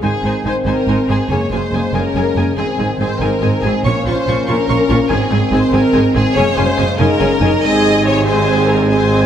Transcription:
0.00 G#1 G#2 D#3 C4 D#4 G#4 C5 G#5
0.23 G#1 G#2 D#4 C5 G#5
0.44 G#1 G#2 D#4 C5 G#5
0.65 G#1 G#2 D#4 A#4 C5 G#5
0.87 G#1 G#2 D#4 C5 G#5
1.08 G#1 G#2 D#4 G#4 C5 G#5
1.29 F#1 F#2 C#3 G#3 A#3 G#4 C#5 G#5
1.50 F#1 F#2 A#3 G#4 C5 G#5
1.71 F#1 F#2 A#3 G#4 G#5
1.93 F#1 F#2 A#3 C#4 G#4 A#4 G#5
2.15 F#1 F#2 A#3 G#4 G#5
2.35 F#1 F#2 A#3 G#4 G#5
2.57 G#1 G#2 D#3 C4 G#4 G#5
2.78 G#1 G#2 C4 G#4 G#5
2.99 G#1 G#2 C4 G#4 C5 G#5
3.19 G#1 G#2 C4 G#4 A#4 G#5
3.41 G#1 G#2 C4 G#4 G#5
3.62 G#1 G#2 C4 G#4 G#5
3.84 A#1 A#2 F3 A#3 C#4 F4 C#5 C#6
4.05 A#1 A#2 A#3 F4 C5 C#6
4.26 A#1 A#2 A#3 F4 C#6
4.47 A#1 A#2 A#3 C#4 F4 A#4 C#6
4.67 A#1 A#2 A#3 F4 C#6
4.89 A#1 A#2 A#3 F4 C#6
5.09 G#1 G#2 D#3 C4 G#4 G#5
5.31 G#1 G#2 C4 G#4 G#5
5.52 G#1 G#2 C4 G#4 C5 G#5
5.72 G#1 G#2 C4 G#4 A#4 G#5
5.93 G#1 G#2 C4 G#4 G#5
6.14 G#1 G#2 C4 G#4 G#5
6.35 F#1 F#2 C#3 G#3 C#4 G#4 C#5 G#5
6.56 F#1 F#2 C#4 G#4 C5 G#5
6.76 F#1 F#2 C#4 G#4 G#5
6.97 F#1 F#2 C#4 D#4 G#4 A#4 G#5
7.20 F#1 F#2 C#4 G#4 G#5
7.40 F#1 F#2 C#4 D#4 G#4 G#5
7.61 G#1 G#2 C3 G#3 C4 G#4 D#5 G#5
8.05 C#5
8.25 C4 D#4 G#4 C5 G#5
8.68 A#4
8.88 C4 G#4 C5 G#5

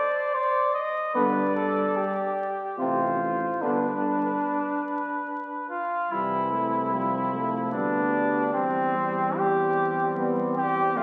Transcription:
Already playing: C5 D5
0.34 C5 D5
0.74 D#5
1.15 G2 D3 B3 B4 D5
1.56 A4
1.97 G4
2.78 A1 C3 C4 F4 C5
3.61 G1 D3 B3 D4 B4
5.69 F4
6.11 C2 E3 G3 C4 E4
6.53 A3
6.93 F3 G3
7.33 A3
7.73 D2 G3 B3 D4
8.53 E2 G3 C4
8.96 G3
9.37 G3 C4 G4
10.17 B3
10.57 C4 G4
10.96 F2 A3 C4 F4

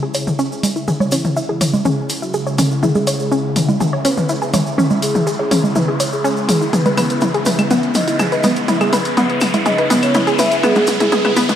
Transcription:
Already playing: C#3 G#3 E4, riser
0.03 G#4
0.14 G#4 C#5, open hi-hat, shaker
0.27 mid tom, shaker
0.39 C#4, shaker
0.51 G#4, shaker
0.63 open hi-hat, low conga, shaker
0.76 E4, shaker
0.88 G#4, mid tom, shaker
1.00 C#5, low conga, shaker
1.11 C#4 E4, open hi-hat, shaker
1.25 mid tom, shaker
1.37 E4, shaker
1.49 E4 G#4
1.61 C#5, open hi-hat, mid tom, shaker
1.73 low conga, shaker
1.85 C#4 G#4, mid tom, shaker
2.10 open hi-hat, shaker
2.22 E4 F#4, shaker
2.34 G#4, shaker
2.47 C#5, shaker
2.58 C#4 A4, open hi-hat, mid tom, shaker
2.71 shaker
2.83 E4 G#4, mid tom, shaker
2.95 G#4, low conga, shaker
3.07 C#5, open hi-hat, shaker
3.20 G#4, shaker
3.32 C#4, shaker
3.56 open hi-hat, mid tom, shaker
3.69 E4, low conga, shaker
3.80 G#4, mid tom, shaker
3.93 C#5
4.05 C#4 B4, open hi-hat, shaker
4.17 mid tom, shaker
4.29 E4, shaker
4.42 G#4 B4, shaker
4.53 C#5, open hi-hat, mid tom, low conga, shaker
4.66 shaker
4.78 C#4, mid tom, shaker
4.90 low conga, shaker
5.02 G#4, open hi-hat, shaker
5.15 E4, mid tom, shaker
5.27 G#4, shaker
5.39 G#4 C#5
5.51 C#4, open hi-hat, mid tom, shaker
5.64 low conga, shaker
5.75 E4 B4, mid tom, shaker
5.88 G#4
6.00 C#5, open hi-hat, shaker
6.12 G#4, shaker
6.24 C#4, shaker
6.37 shaker
6.49 G#4, open hi-hat, mid tom, shaker
6.61 E4, shaker
6.73 C#3 B3 G#4 B4, closed hi-hat, mid tom, shaker
6.86 B4, closed hi-hat, low conga, shaker
6.97 B3, open hi-hat, mid tom, claves, shaker
7.10 B4, closed hi-hat, shaker
7.21 E4, closed hi-hat, mid tom, shaker
7.34 G#4, closed hi-hat
7.46 B4, open hi-hat, mid tom, shaker
7.59 closed hi-hat, low conga, claves, shaker
7.71 B3, closed hi-hat, mid tom, shaker
7.83 closed hi-hat
7.94 D#5, open hi-hat, mid tom, shaker
8.08 E4, closed hi-hat, shaker
8.19 G#4, closed hi-hat, mid tom, claves, shaker
8.32 B4 D#5, closed hi-hat, shaker
8.44 B3, open hi-hat, mid tom, low conga, shaker
8.56 closed hi-hat, shaker
8.68 E4, closed hi-hat, mid tom, shaker
8.81 G#4, closed hi-hat, low conga, claves, shaker
8.93 B4, open hi-hat, mid tom, shaker
9.05 closed hi-hat, shaker
9.17 B3, closed hi-hat, mid tom, shaker
9.30 B4, closed hi-hat
9.41 open hi-hat, mid tom, claves, shaker
9.54 E4, closed hi-hat, low conga, shaker
9.66 G#4 D#5, closed hi-hat, mid tom, shaker
9.78 B4, closed hi-hat
9.90 B3, open hi-hat, mid tom, shaker
10.03 C#5, closed hi-hat, claves, shaker
10.14 E4, closed hi-hat, mid tom, shaker
10.27 G#4, closed hi-hat, shaker
10.39 B4 E5, open hi-hat, mid tom, shaker
10.52 closed hi-hat, shaker
10.63 B3 G#4, closed hi-hat, mid tom, claves, shaker
10.75 closed hi-hat, mid tom, low conga, shaker
10.87 open hi-hat, mid tom, shaker
11.00 E4 G#4, closed hi-hat, mid tom, shaker
11.12 G#4, closed hi-hat, mid tom, shaker
11.25 B4, closed hi-hat, mid tom, claves
11.36 B3, open hi-hat, mid tom, shaker
11.49 closed hi-hat, mid tom, low conga, shaker

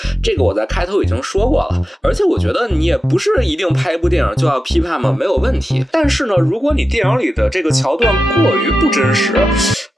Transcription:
0.04 F1
0.37 F2
0.70 F1
1.04 F2
1.37 F1
1.70 F2
2.04 F1
2.37 F2
2.70 C2
3.04 C3
3.37 C2
3.70 C3
4.03 C2
4.37 C3
4.70 C2
5.03 C3
5.37 C2
5.70 C3
6.04 C2
6.37 C3
6.70 C2
7.04 C3
7.37 C2
7.70 C3
8.03 A1 G3 A3 C4 G4
8.37 A2
8.70 A1
9.03 A2
9.37 A1 E4
9.70 A2

